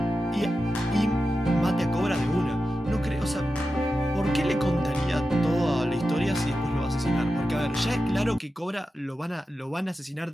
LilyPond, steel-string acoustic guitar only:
\new Staff \with { instrumentName = "Steel-string acoustic guitar" } { \time 4/4 \key g \phrygian \tempo 4 = 86 <bes, f bes d' g'>8 <f bes d' g'>8. <bes d' g'>8. <bes, f bes d' g'>8. <bes d' g'>8 <bes d' g'>8. | <ees c' d' g'>8 <ees c' d' g'>8. <c' d' g'>8. <c ees c' d' g'>8. <c' d' g'>8 <c' d' g'>16 <bes, f bes d' g'>8~ | <bes, f bes d' g'>8 <f bes d' g'>8. <bes d' g'>8. <bes, f bes d' g'>8. <bes d' g'>8 <bes d' g'>8. | }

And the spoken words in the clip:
y, y mate a Cobra de una. No creo, o sea, ¿por qué le contaría toda la historia si después lo va a asesinar? Porque a ver, ya es claro que Cobra lo van a, lo van a asesinar